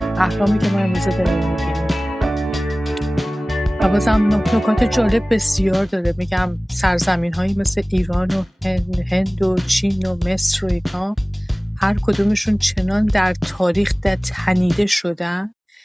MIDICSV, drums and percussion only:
0, 0, Header, 1, 2, 480
1, 0, Start_track
1, 0, Tempo, 640342
1, 1901, Time_signature, 4, 2, 24, 8
1, 11124, End_track
2, 0, Start_track
2, 0, Title_t, "Drums"
2, 114, Note_on_c, 9, 42, 32
2, 189, Note_off_c, 9, 42, 0
2, 229, Note_on_c, 9, 42, 77
2, 304, Note_off_c, 9, 42, 0
2, 349, Note_on_c, 9, 42, 57
2, 424, Note_off_c, 9, 42, 0
2, 468, Note_on_c, 9, 38, 98
2, 473, Note_on_c, 9, 42, 82
2, 543, Note_off_c, 9, 38, 0
2, 548, Note_off_c, 9, 42, 0
2, 711, Note_on_c, 9, 42, 75
2, 786, Note_off_c, 9, 42, 0
2, 831, Note_on_c, 9, 42, 45
2, 906, Note_off_c, 9, 42, 0
2, 944, Note_on_c, 9, 42, 77
2, 945, Note_on_c, 9, 38, 41
2, 948, Note_on_c, 9, 36, 92
2, 1019, Note_off_c, 9, 42, 0
2, 1020, Note_off_c, 9, 38, 0
2, 1023, Note_off_c, 9, 36, 0
2, 1062, Note_on_c, 9, 42, 34
2, 1137, Note_off_c, 9, 42, 0
2, 1187, Note_on_c, 9, 42, 74
2, 1262, Note_off_c, 9, 42, 0
2, 1311, Note_on_c, 9, 42, 52
2, 1386, Note_off_c, 9, 42, 0
2, 1419, Note_on_c, 9, 42, 88
2, 1422, Note_on_c, 9, 38, 107
2, 1494, Note_off_c, 9, 42, 0
2, 1497, Note_off_c, 9, 38, 0
2, 1661, Note_on_c, 9, 36, 92
2, 1664, Note_on_c, 9, 42, 63
2, 1736, Note_off_c, 9, 36, 0
2, 1739, Note_off_c, 9, 42, 0
2, 1774, Note_on_c, 9, 42, 53
2, 1849, Note_off_c, 9, 42, 0
2, 1902, Note_on_c, 9, 42, 100
2, 1977, Note_off_c, 9, 42, 0
2, 2024, Note_on_c, 9, 42, 34
2, 2099, Note_off_c, 9, 42, 0
2, 2143, Note_on_c, 9, 42, 77
2, 2218, Note_off_c, 9, 42, 0
2, 2260, Note_on_c, 9, 42, 48
2, 2335, Note_off_c, 9, 42, 0
2, 2382, Note_on_c, 9, 38, 103
2, 2387, Note_on_c, 9, 42, 79
2, 2457, Note_off_c, 9, 38, 0
2, 2462, Note_off_c, 9, 42, 0
2, 2496, Note_on_c, 9, 42, 31
2, 2571, Note_off_c, 9, 42, 0
2, 2621, Note_on_c, 9, 42, 70
2, 2696, Note_off_c, 9, 42, 0
2, 2744, Note_on_c, 9, 42, 47
2, 2745, Note_on_c, 9, 36, 95
2, 2819, Note_off_c, 9, 42, 0
2, 2820, Note_off_c, 9, 36, 0
2, 2861, Note_on_c, 9, 42, 79
2, 2863, Note_on_c, 9, 36, 78
2, 2936, Note_off_c, 9, 42, 0
2, 2938, Note_off_c, 9, 36, 0
2, 3096, Note_on_c, 9, 36, 86
2, 3102, Note_on_c, 9, 42, 72
2, 3171, Note_off_c, 9, 36, 0
2, 3177, Note_off_c, 9, 42, 0
2, 3230, Note_on_c, 9, 42, 51
2, 3305, Note_off_c, 9, 42, 0
2, 3340, Note_on_c, 9, 42, 89
2, 3344, Note_on_c, 9, 38, 94
2, 3415, Note_off_c, 9, 42, 0
2, 3418, Note_off_c, 9, 38, 0
2, 3465, Note_on_c, 9, 42, 34
2, 3540, Note_off_c, 9, 42, 0
2, 3582, Note_on_c, 9, 36, 85
2, 3585, Note_on_c, 9, 42, 58
2, 3657, Note_off_c, 9, 36, 0
2, 3660, Note_off_c, 9, 42, 0
2, 3688, Note_on_c, 9, 42, 53
2, 3763, Note_off_c, 9, 42, 0
2, 3817, Note_on_c, 9, 36, 90
2, 3817, Note_on_c, 9, 42, 82
2, 3891, Note_off_c, 9, 42, 0
2, 3892, Note_off_c, 9, 36, 0
2, 4054, Note_on_c, 9, 42, 67
2, 4129, Note_off_c, 9, 42, 0
2, 4174, Note_on_c, 9, 42, 46
2, 4183, Note_on_c, 9, 36, 76
2, 4249, Note_off_c, 9, 42, 0
2, 4258, Note_off_c, 9, 36, 0
2, 4297, Note_on_c, 9, 38, 88
2, 4302, Note_on_c, 9, 42, 72
2, 4372, Note_off_c, 9, 38, 0
2, 4377, Note_off_c, 9, 42, 0
2, 4414, Note_on_c, 9, 42, 30
2, 4489, Note_off_c, 9, 42, 0
2, 4535, Note_on_c, 9, 36, 67
2, 4537, Note_on_c, 9, 42, 69
2, 4610, Note_off_c, 9, 36, 0
2, 4612, Note_off_c, 9, 42, 0
2, 4655, Note_on_c, 9, 42, 42
2, 4730, Note_off_c, 9, 42, 0
2, 4776, Note_on_c, 9, 42, 72
2, 4777, Note_on_c, 9, 38, 31
2, 4780, Note_on_c, 9, 36, 73
2, 4851, Note_off_c, 9, 42, 0
2, 4852, Note_off_c, 9, 38, 0
2, 4855, Note_off_c, 9, 36, 0
2, 5019, Note_on_c, 9, 42, 63
2, 5094, Note_off_c, 9, 42, 0
2, 5137, Note_on_c, 9, 36, 72
2, 5146, Note_on_c, 9, 42, 46
2, 5212, Note_off_c, 9, 36, 0
2, 5221, Note_off_c, 9, 42, 0
2, 5254, Note_on_c, 9, 42, 81
2, 5258, Note_on_c, 9, 38, 82
2, 5329, Note_off_c, 9, 42, 0
2, 5333, Note_off_c, 9, 38, 0
2, 5502, Note_on_c, 9, 42, 53
2, 5577, Note_off_c, 9, 42, 0
2, 5609, Note_on_c, 9, 42, 42
2, 5684, Note_off_c, 9, 42, 0
2, 5739, Note_on_c, 9, 36, 91
2, 5741, Note_on_c, 9, 42, 84
2, 5814, Note_off_c, 9, 36, 0
2, 5815, Note_off_c, 9, 42, 0
2, 5864, Note_on_c, 9, 42, 32
2, 5939, Note_off_c, 9, 42, 0
2, 5979, Note_on_c, 9, 36, 81
2, 5979, Note_on_c, 9, 42, 66
2, 6053, Note_off_c, 9, 42, 0
2, 6054, Note_off_c, 9, 36, 0
2, 6093, Note_on_c, 9, 42, 46
2, 6104, Note_on_c, 9, 36, 71
2, 6168, Note_off_c, 9, 42, 0
2, 6179, Note_off_c, 9, 36, 0
2, 6219, Note_on_c, 9, 38, 91
2, 6224, Note_on_c, 9, 42, 69
2, 6294, Note_off_c, 9, 38, 0
2, 6299, Note_off_c, 9, 42, 0
2, 6461, Note_on_c, 9, 42, 65
2, 6536, Note_off_c, 9, 42, 0
2, 6577, Note_on_c, 9, 42, 38
2, 6584, Note_on_c, 9, 36, 76
2, 6651, Note_off_c, 9, 42, 0
2, 6659, Note_off_c, 9, 36, 0
2, 6696, Note_on_c, 9, 42, 67
2, 6702, Note_on_c, 9, 36, 72
2, 6771, Note_off_c, 9, 42, 0
2, 6777, Note_off_c, 9, 36, 0
2, 6815, Note_on_c, 9, 42, 31
2, 6890, Note_off_c, 9, 42, 0
2, 6941, Note_on_c, 9, 42, 62
2, 7016, Note_off_c, 9, 42, 0
2, 7066, Note_on_c, 9, 42, 45
2, 7141, Note_off_c, 9, 42, 0
2, 7176, Note_on_c, 9, 42, 79
2, 7180, Note_on_c, 9, 38, 90
2, 7251, Note_off_c, 9, 42, 0
2, 7254, Note_off_c, 9, 38, 0
2, 7423, Note_on_c, 9, 42, 55
2, 7498, Note_off_c, 9, 42, 0
2, 7531, Note_on_c, 9, 42, 47
2, 7606, Note_off_c, 9, 42, 0
2, 7657, Note_on_c, 9, 42, 87
2, 7659, Note_on_c, 9, 36, 94
2, 7732, Note_off_c, 9, 42, 0
2, 7734, Note_off_c, 9, 36, 0
2, 7781, Note_on_c, 9, 42, 30
2, 7856, Note_off_c, 9, 42, 0
2, 7896, Note_on_c, 9, 42, 65
2, 7971, Note_off_c, 9, 42, 0
2, 8015, Note_on_c, 9, 42, 46
2, 8025, Note_on_c, 9, 36, 70
2, 8090, Note_off_c, 9, 42, 0
2, 8100, Note_off_c, 9, 36, 0
2, 8136, Note_on_c, 9, 38, 83
2, 8141, Note_on_c, 9, 42, 66
2, 8211, Note_off_c, 9, 38, 0
2, 8216, Note_off_c, 9, 42, 0
2, 8378, Note_on_c, 9, 36, 74
2, 8378, Note_on_c, 9, 42, 69
2, 8453, Note_off_c, 9, 36, 0
2, 8453, Note_off_c, 9, 42, 0
2, 8499, Note_on_c, 9, 42, 43
2, 8574, Note_off_c, 9, 42, 0
2, 8614, Note_on_c, 9, 42, 64
2, 8615, Note_on_c, 9, 38, 34
2, 8622, Note_on_c, 9, 36, 73
2, 8689, Note_off_c, 9, 42, 0
2, 8690, Note_off_c, 9, 38, 0
2, 8697, Note_off_c, 9, 36, 0
2, 8856, Note_on_c, 9, 42, 65
2, 8931, Note_off_c, 9, 42, 0
2, 8978, Note_on_c, 9, 36, 76
2, 8981, Note_on_c, 9, 42, 45
2, 9053, Note_off_c, 9, 36, 0
2, 9056, Note_off_c, 9, 42, 0
2, 9090, Note_on_c, 9, 42, 85
2, 9094, Note_on_c, 9, 38, 90
2, 9165, Note_off_c, 9, 42, 0
2, 9169, Note_off_c, 9, 38, 0
2, 9216, Note_on_c, 9, 42, 31
2, 9291, Note_off_c, 9, 42, 0
2, 9340, Note_on_c, 9, 42, 54
2, 9415, Note_off_c, 9, 42, 0
2, 9448, Note_on_c, 9, 42, 49
2, 9523, Note_off_c, 9, 42, 0
2, 9576, Note_on_c, 9, 42, 87
2, 9579, Note_on_c, 9, 36, 107
2, 9651, Note_off_c, 9, 42, 0
2, 9654, Note_off_c, 9, 36, 0
2, 9702, Note_on_c, 9, 42, 31
2, 9777, Note_off_c, 9, 42, 0
2, 9816, Note_on_c, 9, 42, 63
2, 9819, Note_on_c, 9, 36, 77
2, 9891, Note_off_c, 9, 42, 0
2, 9894, Note_off_c, 9, 36, 0
2, 9936, Note_on_c, 9, 42, 47
2, 10011, Note_off_c, 9, 42, 0
2, 10063, Note_on_c, 9, 38, 96
2, 10067, Note_on_c, 9, 42, 76
2, 10138, Note_off_c, 9, 38, 0
2, 10142, Note_off_c, 9, 42, 0
2, 10177, Note_on_c, 9, 42, 31
2, 10252, Note_off_c, 9, 42, 0
2, 10305, Note_on_c, 9, 42, 59
2, 10380, Note_off_c, 9, 42, 0
2, 10423, Note_on_c, 9, 42, 43
2, 10427, Note_on_c, 9, 36, 75
2, 10498, Note_off_c, 9, 42, 0
2, 10502, Note_off_c, 9, 36, 0
2, 10541, Note_on_c, 9, 42, 68
2, 10542, Note_on_c, 9, 38, 31
2, 10544, Note_on_c, 9, 36, 74
2, 10616, Note_off_c, 9, 42, 0
2, 10617, Note_off_c, 9, 38, 0
2, 10619, Note_off_c, 9, 36, 0
2, 10662, Note_on_c, 9, 42, 28
2, 10737, Note_off_c, 9, 42, 0
2, 10787, Note_on_c, 9, 42, 62
2, 10862, Note_off_c, 9, 42, 0
2, 10910, Note_on_c, 9, 42, 46
2, 10985, Note_off_c, 9, 42, 0
2, 11020, Note_on_c, 9, 42, 82
2, 11024, Note_on_c, 9, 38, 90
2, 11095, Note_off_c, 9, 42, 0
2, 11099, Note_off_c, 9, 38, 0
2, 11124, End_track
0, 0, End_of_file